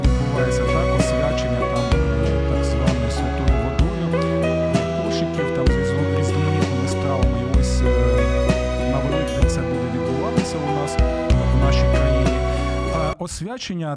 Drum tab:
CC |x-----|------|------|------|
RD |-xxxxx|xxxxxx|xxxxxx|xxxxxx|
SD |--oo--|-o-o--|---o--|---o--|
BD |o-----|o----o|o-----|o----o|

CC |------|------|------|
RD |xxxxxx|xxxxxx|xxxxxx|
SD |---o--|---o--|--oo--|
BD |o-----|o----o|o-----|